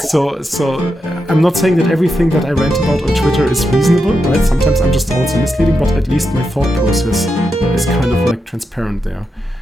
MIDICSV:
0, 0, Header, 1, 4, 480
1, 0, Start_track
1, 0, Tempo, 253165
1, 990, Time_signature, 4, 2, 24, 8
1, 15758, End_track
2, 0, Start_track
2, 0, Title_t, "Steel-string acoustic guitar"
2, 0, Program_c, 0, 25
2, 4877, Note_on_c, 0, 74, 74
2, 5105, Note_off_c, 0, 74, 0
2, 5130, Note_on_c, 0, 72, 68
2, 5358, Note_off_c, 0, 72, 0
2, 5358, Note_on_c, 0, 69, 67
2, 5810, Note_off_c, 0, 69, 0
2, 5833, Note_on_c, 0, 69, 80
2, 6113, Note_off_c, 0, 69, 0
2, 6113, Note_on_c, 0, 67, 75
2, 6569, Note_off_c, 0, 67, 0
2, 6578, Note_on_c, 0, 68, 71
2, 7055, Note_off_c, 0, 68, 0
2, 7065, Note_on_c, 0, 67, 72
2, 7539, Note_off_c, 0, 67, 0
2, 7539, Note_on_c, 0, 65, 70
2, 7969, Note_off_c, 0, 65, 0
2, 8034, Note_on_c, 0, 68, 74
2, 8236, Note_off_c, 0, 68, 0
2, 8236, Note_on_c, 0, 70, 71
2, 8712, Note_off_c, 0, 70, 0
2, 8731, Note_on_c, 0, 72, 90
2, 9397, Note_off_c, 0, 72, 0
2, 9682, Note_on_c, 0, 75, 87
2, 11022, Note_off_c, 0, 75, 0
2, 12584, Note_on_c, 0, 74, 74
2, 12817, Note_off_c, 0, 74, 0
2, 12833, Note_on_c, 0, 72, 61
2, 13007, Note_off_c, 0, 72, 0
2, 13051, Note_on_c, 0, 70, 63
2, 13468, Note_off_c, 0, 70, 0
2, 13539, Note_on_c, 0, 70, 76
2, 13795, Note_off_c, 0, 70, 0
2, 13795, Note_on_c, 0, 68, 74
2, 14253, Note_off_c, 0, 68, 0
2, 14261, Note_on_c, 0, 70, 78
2, 14683, Note_off_c, 0, 70, 0
2, 14741, Note_on_c, 0, 68, 74
2, 15203, Note_off_c, 0, 68, 0
2, 15210, Note_on_c, 0, 71, 78
2, 15675, Note_on_c, 0, 74, 78
2, 15681, Note_off_c, 0, 71, 0
2, 15758, Note_off_c, 0, 74, 0
2, 15758, End_track
3, 0, Start_track
3, 0, Title_t, "Steel-string acoustic guitar"
3, 0, Program_c, 1, 25
3, 991, Note_on_c, 1, 53, 48
3, 995, Note_on_c, 1, 60, 54
3, 1010, Note_on_c, 1, 64, 49
3, 1012, Note_on_c, 1, 69, 61
3, 1330, Note_off_c, 1, 53, 0
3, 1332, Note_off_c, 1, 60, 0
3, 1339, Note_off_c, 1, 64, 0
3, 1340, Note_off_c, 1, 69, 0
3, 1478, Note_on_c, 1, 53, 68
3, 1482, Note_on_c, 1, 60, 61
3, 1493, Note_on_c, 1, 64, 67
3, 1498, Note_on_c, 1, 69, 67
3, 1663, Note_off_c, 1, 53, 0
3, 1665, Note_off_c, 1, 60, 0
3, 1670, Note_off_c, 1, 64, 0
3, 1673, Note_off_c, 1, 69, 0
3, 1947, Note_on_c, 1, 53, 47
3, 1968, Note_on_c, 1, 60, 47
3, 1968, Note_on_c, 1, 64, 55
3, 1973, Note_on_c, 1, 69, 48
3, 2290, Note_off_c, 1, 53, 0
3, 2300, Note_off_c, 1, 60, 0
3, 2300, Note_off_c, 1, 64, 0
3, 2302, Note_off_c, 1, 69, 0
3, 2430, Note_on_c, 1, 53, 68
3, 2436, Note_on_c, 1, 60, 71
3, 2449, Note_on_c, 1, 64, 71
3, 2456, Note_on_c, 1, 69, 68
3, 2620, Note_off_c, 1, 53, 0
3, 2623, Note_off_c, 1, 60, 0
3, 2630, Note_off_c, 1, 64, 0
3, 2634, Note_off_c, 1, 69, 0
3, 2917, Note_on_c, 1, 46, 54
3, 2920, Note_on_c, 1, 50, 48
3, 2926, Note_on_c, 1, 53, 54
3, 2936, Note_on_c, 1, 58, 54
3, 2937, Note_on_c, 1, 62, 58
3, 2942, Note_on_c, 1, 67, 67
3, 3256, Note_off_c, 1, 46, 0
3, 3258, Note_off_c, 1, 50, 0
3, 3261, Note_off_c, 1, 53, 0
3, 3265, Note_off_c, 1, 58, 0
3, 3266, Note_off_c, 1, 62, 0
3, 3269, Note_off_c, 1, 67, 0
3, 3387, Note_on_c, 1, 46, 72
3, 3400, Note_on_c, 1, 50, 69
3, 3403, Note_on_c, 1, 53, 74
3, 3411, Note_on_c, 1, 58, 75
3, 3415, Note_on_c, 1, 62, 76
3, 3421, Note_on_c, 1, 67, 79
3, 3580, Note_off_c, 1, 46, 0
3, 3587, Note_off_c, 1, 50, 0
3, 3589, Note_off_c, 1, 53, 0
3, 3593, Note_off_c, 1, 58, 0
3, 3594, Note_off_c, 1, 62, 0
3, 3597, Note_off_c, 1, 67, 0
3, 3883, Note_on_c, 1, 46, 48
3, 3898, Note_on_c, 1, 50, 52
3, 3903, Note_on_c, 1, 53, 54
3, 3904, Note_on_c, 1, 58, 53
3, 3906, Note_on_c, 1, 62, 54
3, 3910, Note_on_c, 1, 67, 56
3, 4220, Note_off_c, 1, 46, 0
3, 4228, Note_off_c, 1, 50, 0
3, 4230, Note_off_c, 1, 53, 0
3, 4231, Note_off_c, 1, 58, 0
3, 4231, Note_off_c, 1, 62, 0
3, 4234, Note_off_c, 1, 67, 0
3, 4365, Note_on_c, 1, 46, 62
3, 4371, Note_on_c, 1, 50, 68
3, 4377, Note_on_c, 1, 53, 68
3, 4379, Note_on_c, 1, 58, 65
3, 4387, Note_on_c, 1, 62, 70
3, 4392, Note_on_c, 1, 67, 78
3, 4550, Note_off_c, 1, 46, 0
3, 4553, Note_off_c, 1, 50, 0
3, 4556, Note_off_c, 1, 53, 0
3, 4558, Note_off_c, 1, 58, 0
3, 4561, Note_off_c, 1, 62, 0
3, 4564, Note_off_c, 1, 67, 0
3, 4856, Note_on_c, 1, 53, 55
3, 4863, Note_on_c, 1, 60, 63
3, 4864, Note_on_c, 1, 63, 59
3, 4878, Note_on_c, 1, 69, 66
3, 5187, Note_off_c, 1, 53, 0
3, 5191, Note_off_c, 1, 60, 0
3, 5191, Note_off_c, 1, 63, 0
3, 5198, Note_off_c, 1, 69, 0
3, 5340, Note_on_c, 1, 53, 77
3, 5348, Note_on_c, 1, 60, 71
3, 5354, Note_on_c, 1, 63, 79
3, 5366, Note_on_c, 1, 69, 83
3, 5518, Note_off_c, 1, 53, 0
3, 5522, Note_off_c, 1, 60, 0
3, 5526, Note_off_c, 1, 63, 0
3, 5532, Note_off_c, 1, 69, 0
3, 5825, Note_on_c, 1, 53, 53
3, 5839, Note_on_c, 1, 60, 55
3, 5842, Note_on_c, 1, 63, 54
3, 5856, Note_on_c, 1, 69, 56
3, 6047, Note_off_c, 1, 69, 0
3, 6066, Note_off_c, 1, 53, 0
3, 6070, Note_on_c, 1, 69, 47
3, 6073, Note_off_c, 1, 60, 0
3, 6074, Note_off_c, 1, 63, 0
3, 6102, Note_on_c, 1, 63, 40
3, 6113, Note_on_c, 1, 60, 43
3, 6276, Note_off_c, 1, 69, 0
3, 6279, Note_off_c, 1, 60, 0
3, 6286, Note_off_c, 1, 63, 0
3, 6294, Note_on_c, 1, 53, 69
3, 6302, Note_on_c, 1, 60, 78
3, 6308, Note_on_c, 1, 63, 80
3, 6317, Note_on_c, 1, 69, 82
3, 6475, Note_off_c, 1, 53, 0
3, 6480, Note_off_c, 1, 60, 0
3, 6483, Note_off_c, 1, 63, 0
3, 6487, Note_off_c, 1, 69, 0
3, 6785, Note_on_c, 1, 53, 55
3, 6796, Note_on_c, 1, 62, 57
3, 6798, Note_on_c, 1, 56, 61
3, 6804, Note_on_c, 1, 65, 69
3, 6816, Note_on_c, 1, 70, 62
3, 7112, Note_off_c, 1, 53, 0
3, 7117, Note_off_c, 1, 62, 0
3, 7118, Note_off_c, 1, 56, 0
3, 7121, Note_off_c, 1, 65, 0
3, 7128, Note_off_c, 1, 70, 0
3, 7249, Note_on_c, 1, 53, 74
3, 7259, Note_on_c, 1, 56, 76
3, 7267, Note_on_c, 1, 62, 75
3, 7276, Note_on_c, 1, 65, 78
3, 7276, Note_on_c, 1, 70, 80
3, 7433, Note_off_c, 1, 53, 0
3, 7438, Note_off_c, 1, 56, 0
3, 7442, Note_off_c, 1, 62, 0
3, 7446, Note_off_c, 1, 65, 0
3, 7447, Note_off_c, 1, 70, 0
3, 7739, Note_on_c, 1, 53, 52
3, 7742, Note_on_c, 1, 56, 53
3, 7752, Note_on_c, 1, 62, 57
3, 7755, Note_on_c, 1, 65, 56
3, 7766, Note_on_c, 1, 70, 57
3, 7975, Note_off_c, 1, 70, 0
3, 7983, Note_off_c, 1, 53, 0
3, 7984, Note_off_c, 1, 56, 0
3, 7989, Note_off_c, 1, 62, 0
3, 7990, Note_off_c, 1, 65, 0
3, 7998, Note_on_c, 1, 70, 47
3, 8013, Note_on_c, 1, 65, 44
3, 8037, Note_on_c, 1, 62, 45
3, 8197, Note_off_c, 1, 62, 0
3, 8199, Note_off_c, 1, 70, 0
3, 8207, Note_off_c, 1, 65, 0
3, 8211, Note_on_c, 1, 53, 77
3, 8218, Note_on_c, 1, 56, 72
3, 8220, Note_on_c, 1, 62, 80
3, 8227, Note_on_c, 1, 65, 85
3, 8232, Note_on_c, 1, 70, 77
3, 8393, Note_off_c, 1, 53, 0
3, 8397, Note_off_c, 1, 56, 0
3, 8398, Note_off_c, 1, 62, 0
3, 8402, Note_off_c, 1, 65, 0
3, 8404, Note_off_c, 1, 70, 0
3, 8690, Note_on_c, 1, 53, 61
3, 8701, Note_on_c, 1, 60, 63
3, 8707, Note_on_c, 1, 63, 65
3, 8719, Note_on_c, 1, 69, 70
3, 9024, Note_off_c, 1, 53, 0
3, 9029, Note_off_c, 1, 60, 0
3, 9032, Note_off_c, 1, 63, 0
3, 9038, Note_off_c, 1, 69, 0
3, 9161, Note_on_c, 1, 53, 80
3, 9172, Note_on_c, 1, 60, 76
3, 9173, Note_on_c, 1, 63, 74
3, 9186, Note_on_c, 1, 69, 81
3, 9348, Note_off_c, 1, 53, 0
3, 9354, Note_off_c, 1, 60, 0
3, 9354, Note_off_c, 1, 63, 0
3, 9360, Note_off_c, 1, 69, 0
3, 9638, Note_on_c, 1, 53, 54
3, 9651, Note_on_c, 1, 60, 61
3, 9658, Note_on_c, 1, 63, 64
3, 9668, Note_on_c, 1, 69, 55
3, 9875, Note_off_c, 1, 69, 0
3, 9890, Note_off_c, 1, 53, 0
3, 9897, Note_off_c, 1, 60, 0
3, 9898, Note_on_c, 1, 69, 53
3, 9901, Note_off_c, 1, 63, 0
3, 9925, Note_on_c, 1, 63, 50
3, 9950, Note_on_c, 1, 60, 41
3, 10090, Note_off_c, 1, 60, 0
3, 10098, Note_off_c, 1, 63, 0
3, 10103, Note_on_c, 1, 53, 78
3, 10108, Note_off_c, 1, 69, 0
3, 10113, Note_on_c, 1, 60, 74
3, 10120, Note_on_c, 1, 63, 82
3, 10131, Note_on_c, 1, 69, 80
3, 10298, Note_off_c, 1, 53, 0
3, 10303, Note_off_c, 1, 60, 0
3, 10307, Note_off_c, 1, 63, 0
3, 10312, Note_off_c, 1, 69, 0
3, 10591, Note_on_c, 1, 53, 57
3, 10603, Note_on_c, 1, 60, 60
3, 10615, Note_on_c, 1, 63, 58
3, 10615, Note_on_c, 1, 69, 63
3, 10932, Note_off_c, 1, 53, 0
3, 10938, Note_off_c, 1, 60, 0
3, 10944, Note_off_c, 1, 63, 0
3, 10944, Note_off_c, 1, 69, 0
3, 11072, Note_on_c, 1, 53, 73
3, 11080, Note_on_c, 1, 60, 74
3, 11090, Note_on_c, 1, 63, 78
3, 11098, Note_on_c, 1, 69, 81
3, 11261, Note_off_c, 1, 53, 0
3, 11265, Note_off_c, 1, 60, 0
3, 11270, Note_off_c, 1, 63, 0
3, 11274, Note_off_c, 1, 69, 0
3, 11548, Note_on_c, 1, 53, 53
3, 11556, Note_on_c, 1, 60, 51
3, 11574, Note_on_c, 1, 63, 58
3, 11580, Note_on_c, 1, 69, 60
3, 11786, Note_off_c, 1, 69, 0
3, 11803, Note_off_c, 1, 53, 0
3, 11807, Note_off_c, 1, 60, 0
3, 11809, Note_on_c, 1, 69, 45
3, 11816, Note_off_c, 1, 63, 0
3, 11837, Note_on_c, 1, 63, 42
3, 11851, Note_on_c, 1, 60, 40
3, 12015, Note_off_c, 1, 60, 0
3, 12021, Note_off_c, 1, 69, 0
3, 12029, Note_on_c, 1, 53, 68
3, 12030, Note_off_c, 1, 63, 0
3, 12038, Note_on_c, 1, 60, 73
3, 12053, Note_on_c, 1, 63, 78
3, 12058, Note_on_c, 1, 69, 72
3, 12218, Note_off_c, 1, 53, 0
3, 12223, Note_off_c, 1, 60, 0
3, 12231, Note_off_c, 1, 63, 0
3, 12233, Note_off_c, 1, 69, 0
3, 12526, Note_on_c, 1, 53, 58
3, 12539, Note_on_c, 1, 56, 58
3, 12543, Note_on_c, 1, 62, 62
3, 12545, Note_on_c, 1, 65, 60
3, 12556, Note_on_c, 1, 70, 57
3, 12857, Note_off_c, 1, 53, 0
3, 12863, Note_off_c, 1, 56, 0
3, 12865, Note_off_c, 1, 62, 0
3, 12866, Note_off_c, 1, 65, 0
3, 12872, Note_off_c, 1, 70, 0
3, 13002, Note_on_c, 1, 53, 73
3, 13003, Note_on_c, 1, 56, 73
3, 13018, Note_on_c, 1, 62, 75
3, 13024, Note_on_c, 1, 65, 81
3, 13027, Note_on_c, 1, 70, 74
3, 13183, Note_off_c, 1, 53, 0
3, 13184, Note_off_c, 1, 56, 0
3, 13191, Note_off_c, 1, 62, 0
3, 13194, Note_off_c, 1, 65, 0
3, 13196, Note_off_c, 1, 70, 0
3, 13463, Note_on_c, 1, 53, 58
3, 13470, Note_on_c, 1, 56, 57
3, 13480, Note_on_c, 1, 65, 59
3, 13481, Note_on_c, 1, 62, 62
3, 13492, Note_on_c, 1, 70, 59
3, 13707, Note_off_c, 1, 70, 0
3, 13718, Note_off_c, 1, 53, 0
3, 13721, Note_off_c, 1, 56, 0
3, 13726, Note_off_c, 1, 65, 0
3, 13727, Note_off_c, 1, 62, 0
3, 13730, Note_on_c, 1, 70, 45
3, 13754, Note_on_c, 1, 65, 40
3, 13774, Note_on_c, 1, 62, 38
3, 13932, Note_off_c, 1, 62, 0
3, 13937, Note_on_c, 1, 53, 69
3, 13939, Note_off_c, 1, 70, 0
3, 13941, Note_off_c, 1, 65, 0
3, 13950, Note_on_c, 1, 56, 70
3, 13955, Note_on_c, 1, 62, 80
3, 13963, Note_on_c, 1, 65, 76
3, 13968, Note_on_c, 1, 70, 79
3, 14130, Note_off_c, 1, 53, 0
3, 14136, Note_off_c, 1, 56, 0
3, 14138, Note_off_c, 1, 62, 0
3, 14143, Note_off_c, 1, 65, 0
3, 14145, Note_off_c, 1, 70, 0
3, 14431, Note_on_c, 1, 47, 63
3, 14435, Note_on_c, 1, 53, 61
3, 14439, Note_on_c, 1, 59, 62
3, 14453, Note_on_c, 1, 62, 63
3, 14458, Note_on_c, 1, 68, 65
3, 14458, Note_on_c, 1, 71, 65
3, 14767, Note_off_c, 1, 47, 0
3, 14768, Note_off_c, 1, 53, 0
3, 14771, Note_off_c, 1, 59, 0
3, 14777, Note_off_c, 1, 62, 0
3, 14780, Note_off_c, 1, 68, 0
3, 14780, Note_off_c, 1, 71, 0
3, 14903, Note_on_c, 1, 47, 71
3, 14905, Note_on_c, 1, 53, 77
3, 14914, Note_on_c, 1, 59, 71
3, 14917, Note_on_c, 1, 62, 79
3, 14924, Note_on_c, 1, 68, 82
3, 14932, Note_on_c, 1, 71, 76
3, 15091, Note_off_c, 1, 47, 0
3, 15092, Note_off_c, 1, 53, 0
3, 15097, Note_off_c, 1, 59, 0
3, 15098, Note_off_c, 1, 62, 0
3, 15102, Note_off_c, 1, 68, 0
3, 15106, Note_off_c, 1, 71, 0
3, 15375, Note_on_c, 1, 47, 57
3, 15382, Note_on_c, 1, 53, 52
3, 15383, Note_on_c, 1, 59, 54
3, 15386, Note_on_c, 1, 62, 58
3, 15394, Note_on_c, 1, 68, 61
3, 15399, Note_on_c, 1, 71, 59
3, 15625, Note_off_c, 1, 71, 0
3, 15631, Note_off_c, 1, 47, 0
3, 15635, Note_off_c, 1, 53, 0
3, 15635, Note_off_c, 1, 59, 0
3, 15637, Note_off_c, 1, 62, 0
3, 15640, Note_off_c, 1, 68, 0
3, 15647, Note_on_c, 1, 71, 50
3, 15662, Note_on_c, 1, 68, 46
3, 15676, Note_on_c, 1, 62, 47
3, 15694, Note_on_c, 1, 59, 38
3, 15758, Note_off_c, 1, 59, 0
3, 15758, Note_off_c, 1, 62, 0
3, 15758, Note_off_c, 1, 68, 0
3, 15758, Note_off_c, 1, 71, 0
3, 15758, End_track
4, 0, Start_track
4, 0, Title_t, "Upright bass"
4, 0, Program_c, 2, 32
4, 4847, Note_on_c, 2, 29, 75
4, 5613, Note_off_c, 2, 29, 0
4, 5801, Note_on_c, 2, 36, 66
4, 6570, Note_off_c, 2, 36, 0
4, 6768, Note_on_c, 2, 34, 76
4, 7533, Note_off_c, 2, 34, 0
4, 7720, Note_on_c, 2, 29, 76
4, 8488, Note_off_c, 2, 29, 0
4, 8680, Note_on_c, 2, 29, 72
4, 9447, Note_off_c, 2, 29, 0
4, 9623, Note_on_c, 2, 36, 75
4, 10396, Note_off_c, 2, 36, 0
4, 10583, Note_on_c, 2, 29, 74
4, 10972, Note_off_c, 2, 29, 0
4, 11062, Note_on_c, 2, 29, 73
4, 11475, Note_off_c, 2, 29, 0
4, 11540, Note_on_c, 2, 31, 70
4, 11953, Note_off_c, 2, 31, 0
4, 12023, Note_on_c, 2, 33, 67
4, 12435, Note_off_c, 2, 33, 0
4, 12507, Note_on_c, 2, 34, 71
4, 13275, Note_off_c, 2, 34, 0
4, 13470, Note_on_c, 2, 41, 71
4, 14236, Note_off_c, 2, 41, 0
4, 14421, Note_on_c, 2, 35, 72
4, 15189, Note_off_c, 2, 35, 0
4, 15387, Note_on_c, 2, 41, 69
4, 15758, Note_off_c, 2, 41, 0
4, 15758, End_track
0, 0, End_of_file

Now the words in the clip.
So, so I'm not saying that everything that I rant about on Twitter is reasonable, right? Sometimes I'm just also misleading, but at least my thought process is kind of like transparent there.